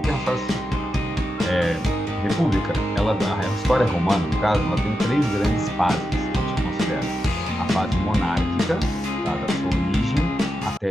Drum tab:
CC |x-------|--------|--------|--------|
RD |-xxxxxxx|xxxxxxxx|xxxxxxxx|xxxxxxxx|
HH |-------o|p------o|p------o|p------o|
SD |--o---o-|--o---o-|--o---o-|--o---o-|
BD |o--ooo--|o--ooo--|o--ooo--|o--ooo--|

CC |x-------|--------|
RD |-xxxxxxx|xxxxxxxx|
HH |-------o|p------o|
SD |--o---o-|--o---o-|
BD |o--ooo-o|---ooo--|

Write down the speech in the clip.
pensar assim. É, república, ela, a história romana, no caso, ela tem três grandes fases que a gente considera. A fase monárquica, tá, da sua origem até